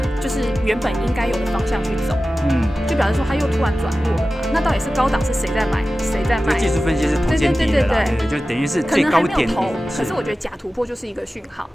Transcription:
<<
  \new Staff \with { instrumentName = "Soft synth lead" } { \time 4/4 \key f \major \tempo 4 = 116 a'4. g'8 f'4 a'8. r16 | e''4 d''4 g'8 a'4 r8 | e''4 d''4 c''8 a'4 r8 | g'4. f'8 e'4 r4 |
a'4. g'8 f'4 a'8. r16 | }
  \new Staff \with { instrumentName = "Synth arpeggio sound" } { \time 4/4 \key f \major r1 | r1 | r1 | r1 |
d'16 d'16 r16 a'16 d''16 f'16 d'16 d'16 r16 a'16 d''16 f'16 d'16 d'16 r16 a'16 | }
  \new Staff \with { instrumentName = "Grand piano" } { \clef bass \time 4/4 \key f \major d16 f16 a16 c'16 a16 f16 d16 f16 a16 c'16 a16 f16 d16 f16 a16 c'16 | f16 e16 d16 e16 f16 a16 f16 e16 d16 e16 f16 a16 f16 e16 d16 e16 | a16 c'16 a16 f16 d16 f16 a16 c'16 a16 f16 d16 f16 a16 c'16 a16 f16 | d16 f16 bes16 c'16 bes16 f16 d16 f16 a16 c'16 c'16 a16 c'16 c'16 a16 e'16 |
d16 f16 a16 c'16 a16 f16 d16 f16 a16 c'16 a16 f16 d16 f16 a16 c'16 | }
  \new Staff \with { instrumentName = "Sub bass" } { \clef bass \time 4/4 \key f \major f,,1 | d,1 | f,,1 | bes,,2 c,2 |
r1 | }
  \new DrumStaff \with { instrumentName = "Drums" } \drummode { \time 4/4 <hh bd>16 hh16 hh16 hh16 <hh bd>16 hh16 hh16 hh16 <hh bd>16 hh16 hh16 hh16 <hh bd>16 hh16 hh16 hh16 | <hh bd>16 hh16 hh16 hh16 <hh bd>16 hh16 hh16 hh16 <hh bd>16 hh16 hh16 hh16 <hh bd>16 hh16 hh16 hh16 | <hh bd>16 hh16 hh16 hh16 <hh bd>16 hh16 hh16 hh16 <hh bd>16 hh16 hh16 hh16 <hh bd>16 hh16 hh16 hh16 | <hh bd>16 hh16 hh16 hh16 <hh bd>16 hh16 hh16 hh16 <hh bd>16 hh16 hh16 hh16 <hh bd>16 hh16 hh16 hh16 |
r4 r4 r4 r4 | }
>>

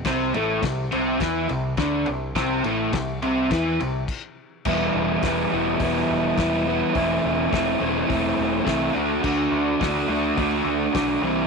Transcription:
<<
  \new Staff \with { instrumentName = "Overdriven electric guitar" } { \time 4/4 \key a \dorian \tempo 4 = 105 <c c'>8 <a, a>8 c8 <c c'>8 <e e'>8 c8 <d d'>8 c8 | <c c'>8 <a, a>8 c8 <c c'>8 <e e'>8 c8 r4 | <e g b e'>4 <e g b e'>8 <e g b e'>8 <e g b e'>4 <e g b e'>8 <e g b e'>8 | <e a c' e'>4 <e a c' e'>8 <e a c' e'>8 <e a c' e'>4 <e a c' e'>8 <d a d' fis'>8 |
<d a d' fis'>4 <d a d' fis'>8 <d a d' fis'>8 <d a d' fis'>4 <d a d' fis'>8 <c e g c' e'>8 | }
  \new Staff \with { instrumentName = "Picked electric bass" } { \clef bass \time 4/4 \key a \dorian c,8 a,,8 c,8 c,8 e,8 c,8 d,8 c,8 | c,8 a,,8 c,8 c,8 e,8 c,8 r4 | e,,8 e,,8 e,,8 e,,8 e,,8 e,,8 e,,4 | e,,8 e,,8 e,,8 e,,8 e,,8 e,,8 c,8 d,8 |
d,8 d,8 d,8 d,8 d,8 d,8 b,,8 c,8 | }
  \new DrumStaff \with { instrumentName = "Drums" } \drummode { \time 4/4 <cymc bd sn>8 cymr8 <bd cymr sn>8 cymr8 <bd cymr sn>8 cymr8 <bd cymr sn>8 cymr8 | <bd cymr sn>8 cymr8 <bd cymr sn>8 cymr8 <bd cymr sn>8 cymr8 <cymc bd>4 | <cymc bd>4 <hho bd sn>4 <hho bd>4 <hho bd sn>4 | <hho bd>4 <hho bd sn>4 <hho bd>4 <hho bd sn>4 |
<cymc bd>4 <hho bd sn>4 <hho bd>4 <hho bd sn>4 | }
>>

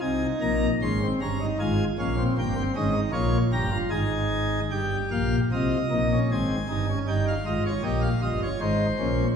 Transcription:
<<
  \new Staff \with { instrumentName = "Pipe organ" } { \time 3/4 \key aes \major \tempo 4 = 77 << { aes''8 bes''8 c'''8 bes''8 aes''8 f''8 | g''8 ees''8 des''8 bes''8 aes''4 | g''8 f''8 ees''4 aes''4 | g''16 f''16 ees''16 des''16 ees''16 f''16 ees''16 des''16 c''4 | } \\ { ees'4 des'16 c'16 des'16 ees'16 f'8 des'16 c'16 | bes16 c'16 des'16 ees'16 f'8 g'16 f'16 ees'4 | g'4 f'8 ees'16 des'16 c'8 ees'16 des'16 | ees'8 f'8 g'8 f'8 ees'8 des'8 | } >> }
  \new Staff \with { instrumentName = "Pipe organ" } { \clef bass \time 3/4 \key aes \major <c, c>8 <bes,, bes,>8 <aes,, aes,>8 <g,, g,>8 <aes,, aes,>8 <bes,, bes,>8 | <g,, g,>8 <aes,, aes,>8 <bes,, bes,>8 <g,, g,>8 <aes,, aes,>4 | <g,, g,>8 <bes,, bes,>8 <c, c>8 <bes,, bes,>8 <aes,, aes,>8 <g,, g,>8 | <g,, g,>8 <aes,, aes,>8 <bes,, bes,>8 <g,, g,>8 <aes,, aes,>8 <bes,, bes,>8 | }
>>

